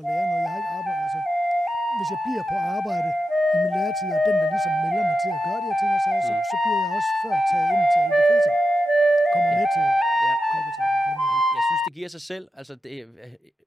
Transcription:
\new Staff \with { instrumentName = "Flute" } { \time 3/4 \key f \mixolydian \tempo 4 = 75 f''8 a''8 g''8 f''8 bes''8 a''8 | g''8 f''8 ees''8 g''8 ees''8 g''8 | f''8 a''8 g''8 f''8 bes''8 a''8 | g''8 f''8 d''8 f''8 d''8 f''8 |
\key g \dorian g''8 bes''8 a''8 g''8 c'''8 bes''8 | }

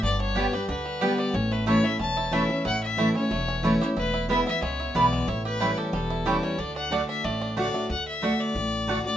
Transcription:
<<
  \new Staff \with { instrumentName = "Fiddle" } { \time 4/4 \key d \major \tempo 4 = 183 d''8 cis''4 b'8 b'4. d''8 | cis''8 b'8 cis''8 e''8 a''4 e''4 | fis''8 e''4 cis''2 cis''8 | b'4 e''8 e''8 cis''4 d''4 |
cis''8 b'4 a'8 a'4. cis''8 | d''8 fis''8 d''8 e''8 d''4 d''4 | fis''8 e''4 d''2 d''8 | }
  \new Staff \with { instrumentName = "Mandolin" } { \time 4/4 \key d \major r4 <b g' d'' g''>8 r4. <b g' d'' g''>8 r8 | r4 <a e' cis'' a''>8 r4. <a e' cis'' a''>8 r8 | r4 <a e' cis'' a''>8 r4. <a e' cis'' a''>8 r8 | r4 <b e' b' gis''>8 r4. <b e' b' gis''>8 r8 |
r4 <a e' cis'' g''>8 r4. <a e' cis'' g''>8 r8 | r4 <a fis' d'' fis''>8 r4. <a fis' d'' fis''>8 r8 | r4 <a fis' d'' fis''>8 r4. <a fis' d'' fis''>8 r8 | }
  \new Staff \with { instrumentName = "Five-string banjo" } { \time 4/4 \key d \major d8 d'8 g8 g'8 d'8 g8 g'8 g8 | cis'8 a8 e'8 a8 cis'8 e'8 a8 cis'8 | e'4 e'8 cis'8 a8 cis'8 e'8 g'8 | e'8 e'8 e'8 e'8 gis8 e'8 e'8 gis8 |
e'8 g'8 e'8 g'8 g8 e'8 g'8 g8 | d'8 d'8 d'8 d'8 a8 d'8 d'8 a8 | r1 | }
  \new Staff \with { instrumentName = "Steel-string acoustic guitar" } { \time 4/4 \key d \major << { r4 <g b d' g'>8 <d' g'>8 r4 <g b d' g'>4 | r4 <e a cis' e'>8 e'8 r4 <e a cis' e'>8 <cis' e'>8 | r4 <e a cis' e'>8 <cis' e'>8 r4 <e a cis' e'>8 <cis' e'>8 | r4 <e gis b e'>8 <b e'>8 r4 <e gis b e'>4 |
r4 <e g cis' e'>4 r4 <e g cis' e'>4 | r4 <d a d' fis'>4 r4 <d a d' fis'>8 <d' fis'>8 | r4 <d a d' fis'>4 r4 <d a d' fis'>8 <d' fis'>8 | } \\ { g,2 d2 | a,2 e,2 | a,2 e,2 | e,2 b,2 |
a,2 e,2 | d2 a,2 | d2 a,2 | } >> }
  \new Staff \with { instrumentName = "Upright bass" } { \clef bass \time 4/4 \key d \major g,,2 d,2 | a,,2 e,,2 | a,,2 e,,2 | e,,2 cis,4 b,,4 |
a,,2 e,,2 | d,2 a,,2 | d,2 a,,2 | }
>>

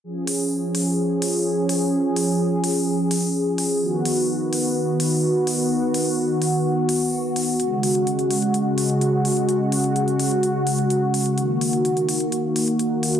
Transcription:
<<
  \new Staff \with { instrumentName = "Analog synth pad" } { \time 4/4 \key cis \mixolydian \tempo 4 = 127 << { gis'1~ | gis'1 | fis'1~ | fis'1~ |
fis'1~ | fis'1~ | fis'1 | } \\ { <eis cis'>1~ | <eis cis'>1 | <dis b>1~ | <dis b>1 |
<cis gis>1~ | <cis gis>1 | <dis ais>1 | } >> }
  \new DrumStaff \with { instrumentName = "Drums" } \drummode { \time 4/4 r8 hho8 r8 hho8 r8 hho8 r8 hho8 | r8 hho8 r8 hho8 r8 hho8 r8 hho8 | r8 hho8 r8 hho8 r8 hho8 r8 hho8 | r8 hho8 r8 hho8 r8 hho8 r8 hho8 |
hh8 hho16 hh16 hh16 hh16 hho16 hh16 hh8 hho16 hh16 hh8 hho16 hh16 | hh8 hho16 hh16 hh16 hh16 hho16 hh16 hh8 hho16 hh16 hh8 hho16 hh16 | hh8 hho16 hh16 hh16 hh16 hho16 hh16 hh8 hho16 hh16 hh8 hho16 hh16 | }
>>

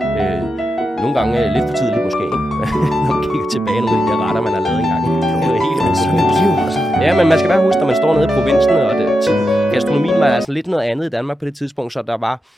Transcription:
\new Staff \with { instrumentName = "Grand piano" } { \time 3/4 \key d \major \tempo 4 = 154 << { e''8 fis''4 e''8 fis''8 gis''8 | fis''8 e''8 fis''8 e''8 d''8 d'''8 | d'''8 cis'''8 b''8 a''8 d'''8 cis'''8~ | cis'''8 b''8 a''8 cis'''8 b''8 a''8 |
g''8 a''4 g''8 a''8 b''8 | a''8 g''8 a''8 g''8 fis''8 g''8 | fis''8 e''8 d''8 cis''8 fis''8 e''8~ | e''8 d''8 cis''8 e''8 d''8 cis''8 |
ces''8 cis''4 ces''8 cis''8 dis''8 | } \\ { cis,4 <ais e' ais'>4 <ais e' ais'>4 | d,4 <fis d' b'>4 <fis d' b'>4 | d,4 <fis d' a'>4 <fis d' a'>4 | a,4 <fis d' a'>4 <fis d' a'>4 |
e,4 <e cis' g'>4 <e cis' g'>4 | fis,4 <a d' fis'>4 <a d' fis'>4 | fis,4 <a cis' fis'>4 <a cis' fis'>4 | cis,4 <a cis' fis'>4 <a cis' fis'>4 |
aes,4 <aes ces' f'>4 <aes ces' f'>4 | } >> }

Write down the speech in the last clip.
Øh, nogle gange lidt for tidligt måske, ikke? når man kigger tilbage nogle af de der retter, man har lavet engang. Jo, det er helt hokus pokus. Jo, altså. Ja, men man skal bare huske, når man står nede i provinsen, og det, tid, gastronomien var altså lidt noget andet i Danmark på det tidspunkt, så der var...